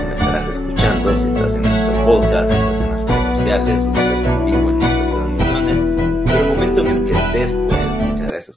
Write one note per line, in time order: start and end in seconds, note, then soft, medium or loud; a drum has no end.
0.00 0.80 D1 medium
0.00 3.09 F#3 medium
0.00 0.33 D4 medium
0.00 0.79 F#4 medium
0.00 3.10 A4 medium
0.00 0.79 D5 medium
0.00 1.62 A6 soft
0.19 0.28 D2 medium
0.19 0.29 D2 medium
0.19 0.38 D3 medium
0.19 0.47 D5 medium
0.19 0.47 F#5 medium
0.50 0.78 C#4 medium
0.77 0.86 A1 medium
0.77 3.11 A1 medium
0.77 0.86 A2 medium
0.77 0.99 F#3 medium
0.77 0.96 A3 medium
0.77 1.37 B3 medium
0.77 0.99 C#4 medium
0.77 3.10 E4 medium
0.77 1.05 C#5 medium
0.77 3.10 C#5 medium
0.77 1.05 E5 medium
0.77 1.05 F#5 medium
0.77 taiko medium
1.06 1.15 A1 soft
1.06 1.15 A2 medium
1.06 1.24 E4 medium
1.06 1.14 C#5 soft
1.06 1.15 D5 soft
1.06 1.15 E5 soft
1.06 2.76 E6 soft
1.35 1.44 A1 soft
1.35 1.44 A2 soft
1.35 3.10 A3 medium
1.35 1.53 F#4 medium
1.35 1.43 C#5 soft
1.35 1.43 E5 medium
1.35 1.44 F#5 medium
1.63 1.72 A1 medium
1.63 1.73 A2 medium
1.63 1.82 A3 medium
1.63 1.91 C#5 medium
1.63 1.91 E5 medium
1.63 1.92 F#5 medium
1.93 2.01 A1 medium
1.93 2.02 A2 soft
1.93 2.15 F#3 medium
1.93 2.15 C#4 medium
1.93 2.11 F#4 medium
1.93 2.01 C#5 soft
1.93 2.01 D5 soft
1.93 2.02 E5 soft
2.22 2.31 A1 medium
2.22 2.31 A2 medium
2.22 2.39 F#4 medium
2.22 2.30 C#5 medium
2.22 2.30 E5 medium
2.22 2.30 F#5 medium
2.22 taiko high medium
2.51 2.60 A1 medium
2.51 2.59 A2 medium
2.51 2.69 A3 medium
2.51 2.79 C#5 medium
2.51 2.78 E5 medium
2.51 2.78 F#5 medium
2.51 taiko low-mid medium
2.81 taiko low medium
3.08 5.41 B1 medium
3.08 3.18 B1 medium
3.08 3.17 B2 medium
3.08 3.29 F#3 medium
3.08 5.36 F#3 medium
3.08 3.96 B3 medium
3.08 3.26 B3 medium
3.08 3.29 D4 medium
3.08 5.40 D4 medium
3.08 5.40 F#4 medium
3.08 3.36 B4 medium
3.08 7.71 B4 medium
3.08 3.37 D5 medium
3.08 3.36 F#5 medium
3.08 4.78 B5 soft
3.08 taiko medium
3.37 3.46 B1 medium
3.37 3.46 B2 medium
3.37 3.55 F#4 medium
3.37 3.46 B4 medium
3.37 3.47 C#5 soft
3.37 3.45 E5 soft
3.65 3.75 B1 soft
3.65 3.75 B2 medium
3.65 3.73 B4 medium
3.65 3.85 B4 medium
3.65 3.76 D5 medium
3.65 3.74 F#5 soft
3.94 4.04 B1 medium
3.94 4.04 B2 medium
3.94 4.13 B3 medium
3.94 4.23 F#4 medium
3.94 4.22 B4 medium
3.94 4.23 D5 medium
3.94 4.22 F#5 medium
4.22 4.33 B1 medium
4.22 4.33 B2 medium
4.22 4.45 F#3 medium
4.22 4.45 D4 medium
4.22 5.11 E4 medium
4.22 4.32 B4 soft
4.22 4.42 B4 medium
4.22 4.32 C#5 medium
4.22 4.30 E5 soft
4.53 4.62 B1 medium
4.53 4.62 B2 soft
4.53 4.61 B4 medium
4.53 4.71 B4 medium
4.53 4.62 D5 medium
4.53 4.61 F#5 medium
4.81 4.90 B1 medium
4.81 4.90 B2 medium
4.81 5.00 B3 medium
4.81 5.09 B4 medium
4.81 5.09 D5 medium
4.81 5.09 F#5 medium
5.10 5.40 D4 medium
5.10 6.81 B4 soft
5.10 6.81 B5 soft
5.38 5.48 E1 medium
5.38 7.73 E1 medium
5.38 5.48 E2 medium
5.38 5.58 E3 medium
5.38 5.60 G3 medium
5.38 7.71 G3 medium
5.38 5.60 B3 medium
5.38 7.71 B3 medium
5.38 6.24 E4 medium
5.38 7.71 E4 medium
5.38 5.67 B4 medium
5.38 5.67 E5 medium
5.38 5.66 G5 medium
5.38 taiko medium
5.68 5.77 E1 soft
5.68 5.77 E2 medium
5.68 5.87 B3 medium
5.68 5.78 B4 soft
5.68 5.79 D5 soft
5.68 5.76 F#5 soft
5.97 6.05 E1 soft
5.97 6.07 E2 medium
5.97 6.16 E4 medium
5.97 6.06 B4 medium
5.97 6.06 E5 medium
5.97 6.06 G5 soft
6.26 6.35 E1 medium
6.26 6.35 E2 medium
6.26 6.44 E3 medium
6.26 6.55 A4 medium
6.26 6.54 B4 medium
6.26 6.54 E5 medium
6.26 6.54 G5 medium
6.55 6.64 E1 soft
6.55 6.63 E2 soft
6.55 6.76 G3 medium
6.55 6.77 B3 medium
6.55 6.73 E4 medium
6.55 7.24 G4 medium
6.55 6.64 B4 soft
6.55 6.65 D5 medium
6.55 6.64 F#5 medium
6.84 6.93 E1 medium
6.84 6.93 E2 soft
6.84 7.02 E4 medium
6.84 6.93 B4 medium
6.84 6.94 E5 soft
6.84 6.93 G5 medium
7.13 7.21 E1 medium
7.13 7.21 E2 medium
7.13 7.30 E3 medium
7.13 7.40 B4 medium
7.13 7.40 E5 medium
7.13 7.40 G5 medium
7.13 8.30 A5 soft
7.41 7.70 F#4 medium
7.69 8.30 D1 medium
7.69 7.80 D2 medium
7.69 7.88 D3 medium
7.69 7.90 F#3 medium
7.69 7.90 A3 medium
7.69 8.30 A3 medium
7.69 8.30 D4 medium
7.69 8.30 F#4 medium
7.69 8.30 A4 medium
7.69 7.98 D5 medium
7.69 7.98 F#5 medium
7.69 7.98 A5 medium
7.69 taiko medium
7.69 riser medium
8.00 8.08 D2 soft
8.00 8.09 D2 soft
8.00 8.17 A3 medium
8.00 8.09 D5 soft
8.00 8.08 E5 soft
8.00 8.08 G5 soft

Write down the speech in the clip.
me estarás escuchando, si estás en nuestro podcast, si estás en las redes sociales o si estás en vivo en nuestras transmisiones. Pero el momento en el que estés, pues muchas gracias